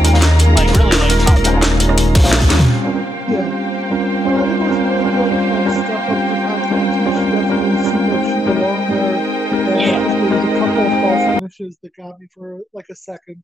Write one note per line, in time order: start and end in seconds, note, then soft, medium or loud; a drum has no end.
0.00 0.56 D#2 loud
0.00 0.09 G#3 loud
0.00 2.64 C#4 medium
0.00 0.09 C#4 medium
0.00 2.64 G#4 medium
0.00 2.64 F5 medium
0.00 0.15 G5 loud
0.00 2.64 A#5 loud
0.04 0.09 D#4 medium
0.04 0.09 F4 medium
0.04 0.10 A#4 loud
0.04 closed hi-hat medium
0.13 0.17 G#3 medium
0.13 0.18 C#4 medium
0.13 0.18 D#4 medium
0.13 0.18 F4 medium
0.13 0.18 A#4 loud
0.13 0.22 F5 loud
0.13 snare medium
0.21 0.41 D#5 loud
0.21 snare loud
0.21 closed hi-hat medium
0.21 closed hi-hat loud
0.31 cross-stick soft
0.39 2.33 A#4 loud
0.39 closed hi-hat medium
0.46 1.07 G#3 medium
0.46 1.07 C#4 medium
0.46 1.08 D#4 medium
0.46 1.08 F4 medium
0.46 1.09 G#4 medium
0.57 2.14 D#1 medium
0.57 closed hi-hat medium
0.57 closed hi-hat loud
0.67 snare soft
0.74 kick loud
0.74 closed hi-hat medium
0.92 snare loud
0.92 closed hi-hat medium
0.92 closed hi-hat loud
1.01 cross-stick medium
1.01 closed hi-hat soft
1.09 1.42 G#3 loud
1.09 1.43 C#4 medium
1.09 1.43 D#4 medium
1.09 1.43 F4 medium
1.09 1.43 A#4 loud
1.09 snare soft
1.09 closed hi-hat medium
1.19 snare soft
1.27 kick loud
1.27 closed hi-hat loud
1.27 closed hi-hat medium
1.36 cross-stick soft
1.36 closed hi-hat soft
1.44 1.51 G#3 loud
1.44 1.52 C#4 medium
1.44 1.52 D#4 medium
1.44 1.52 F4 medium
1.44 1.52 C5 loud
1.44 closed hi-hat medium
1.53 1.86 G#3 medium
1.53 1.87 C#4 medium
1.53 1.87 D#4 medium
1.53 1.87 F4 medium
1.53 1.87 A#4 loud
1.62 snare loud
1.62 closed hi-hat medium
1.62 closed hi-hat loud
1.72 cross-stick soft
1.80 closed hi-hat medium
1.88 2.22 G#3 loud
1.88 2.22 C#4 medium
1.88 2.22 D#4 medium
1.88 2.23 F4 medium
1.88 2.23 A#4 loud
1.88 cross-stick soft
1.98 closed hi-hat medium
1.98 closed hi-hat loud
2.15 2.49 A#1 medium
2.15 kick loud
2.15 snare medium
2.15 closed hi-hat medium
2.20 2.48 G#3 medium
2.20 2.48 C#4 medium
2.20 snare loud
2.20 closed hi-hat medium
2.24 2.48 D#4 medium
2.24 2.48 F4 medium
2.24 2.49 C5 loud
2.24 snare medium
2.24 closed hi-hat medium
2.28 snare medium
2.28 closed hi-hat medium
2.33 snare loud
2.33 closed hi-hat loud
2.41 kick medium
2.41 snare loud
2.41 closed hi-hat medium
2.49 2.66 D#2 medium
2.49 2.83 G3 medium
2.49 2.83 C4 medium
2.49 2.83 C#4 medium
2.49 2.83 F4 medium
2.49 2.84 G4 loud
2.49 snare medium
2.49 snare loud
2.49 closed hi-hat medium
2.59 snare loud
2.59 closed hi-hat medium
2.59 mid tom medium
2.67 8.25 A#3 medium
2.67 8.25 C5 medium
2.67 8.25 F5 medium
2.67 11.39 G5 medium
2.84 2.89 G3 medium
2.84 2.90 C4 medium
2.84 2.90 C#4 medium
2.84 2.90 F4 medium
2.84 2.90 A#4 loud
2.93 2.98 G3 medium
2.93 2.98 C4 medium
2.93 2.98 C#4 medium
2.93 2.99 F4 medium
2.93 2.99 A#4 medium
3.28 3.88 G3 medium
3.28 3.88 C4 medium
3.28 3.89 C#4 medium
3.28 3.89 F4 medium
3.28 3.90 G4 medium
3.90 4.23 G3 medium
3.90 4.23 C4 medium
3.90 4.24 C#4 medium
3.90 4.24 F4 medium
3.90 4.24 A#4 medium
4.25 4.32 G3 medium
4.25 4.32 C4 medium
4.25 4.33 C#4 medium
4.25 4.33 F4 medium
4.25 4.33 C5 loud
4.34 4.67 G3 medium
4.34 4.67 C4 medium
4.34 4.68 C#4 medium
4.34 4.68 F4 medium
4.34 4.68 A#4 medium
4.69 5.03 G3 medium
4.69 5.03 C4 medium
4.69 5.03 C#4 medium
4.69 5.03 F4 medium
4.69 5.04 A#4 medium
5.04 5.09 G3 medium
5.04 5.09 C4 medium
5.04 5.09 C#4 medium
5.04 5.09 F4 medium
5.04 5.10 A#4 medium
5.12 5.28 G3 medium
5.12 5.29 C4 medium
5.12 5.29 C#4 medium
5.12 5.29 F4 medium
5.12 5.29 A#4 medium
5.30 5.63 G3 medium
5.30 5.64 C4 medium
5.30 5.64 C#4 medium
5.30 5.64 F4 medium
5.30 5.64 C5 medium
5.65 5.70 G3 medium
5.65 5.70 C4 medium
5.65 5.71 C#4 medium
5.65 5.71 F4 medium
5.65 5.71 A#4 loud
5.74 5.79 G3 medium
5.74 5.79 C4 medium
5.74 5.79 C#4 medium
5.74 5.80 F4 medium
5.74 5.80 A#4 medium
6.08 6.68 G3 medium
6.08 6.69 C4 medium
6.08 6.69 C#4 medium
6.08 6.70 F4 medium
6.08 6.70 G4 medium
6.70 7.04 G3 medium
6.70 7.04 C4 medium
6.70 7.04 C#4 medium
6.70 7.05 F4 medium
6.70 7.05 A#4 medium
7.05 7.13 G3 medium
7.05 7.13 C4 medium
7.05 7.13 C#4 medium
7.05 7.13 F4 medium
7.05 7.14 C5 loud
7.14 7.48 G3 medium
7.14 7.48 C4 medium
7.14 7.48 C#4 medium
7.14 7.49 F4 medium
7.14 7.49 A#4 medium
7.49 7.83 G3 medium
7.49 7.83 C4 medium
7.49 7.84 C#4 medium
7.49 7.84 F4 medium
7.49 7.84 A#4 loud
7.84 7.89 G3 medium
7.84 7.89 C4 medium
7.84 7.90 C#4 medium
7.84 7.90 F4 medium
7.84 7.90 A#4 medium
7.93 8.09 G3 medium
7.93 8.09 C4 medium
7.93 8.09 C#4 medium
7.93 8.10 F4 medium
7.93 8.10 A#4 medium
8.10 8.44 G#3 medium
8.10 8.44 C4 medium
8.10 8.45 D#4 medium
8.10 8.45 G4 medium
8.10 8.45 C5 medium
8.29 11.39 G#3 medium
8.29 11.39 A#4 medium
8.29 11.39 C5 medium
8.29 11.39 D#5 medium
8.45 8.51 G#3 medium
8.45 8.51 C4 medium
8.45 8.51 D#4 medium
8.45 8.51 G4 medium
8.45 8.52 A#4 loud
8.55 8.59 G#3 medium
8.55 8.60 C4 medium
8.55 8.60 D#4 medium
8.55 8.60 G4 medium
8.55 8.60 A#4 medium
8.89 9.49 G#3 medium
8.89 9.49 C4 medium
8.89 9.50 D#4 medium
8.89 9.50 G4 medium
8.89 9.51 A#4 medium
9.51 9.85 G#3 medium
9.51 9.85 C4 medium
9.51 9.85 D#4 medium
9.51 9.85 G4 medium
9.51 9.85 A#4 medium
9.86 9.93 G#3 medium
9.86 9.94 C4 medium
9.86 9.94 D#4 medium
9.86 9.94 G4 medium
9.86 9.94 C5 loud
9.95 10.29 G#3 medium
9.95 10.29 C4 medium
9.95 10.29 D#4 medium
9.95 10.29 G4 medium
9.95 10.30 A#4 loud
10.30 10.64 G#3 medium
10.30 10.64 C4 medium
10.30 10.64 D#4 medium
10.30 10.65 G4 medium
10.30 10.65 A#4 loud
10.65 10.70 G#3 medium
10.65 10.70 C4 medium
10.65 10.70 D#4 medium
10.65 10.71 G4 medium
10.65 10.71 A#4 medium
10.74 10.90 G#3 medium
10.74 10.90 C4 medium
10.74 10.90 D#4 medium
10.74 10.91 G4 medium
10.74 10.91 A#4 medium
10.74 11.11 G5 loud
10.91 11.25 G#3 medium
10.91 11.25 C4 medium
10.91 11.25 D#4 medium
10.91 11.26 G4 medium
10.91 11.26 C5 medium
11.10 11.39 F5 loud
11.26 11.31 G#3 medium
11.26 11.32 C4 medium
11.26 11.32 D#4 medium
11.26 11.32 G4 medium
11.26 11.32 A#4 loud
11.35 11.39 G#3 medium
11.35 11.39 C4 medium
11.35 11.39 D#4 medium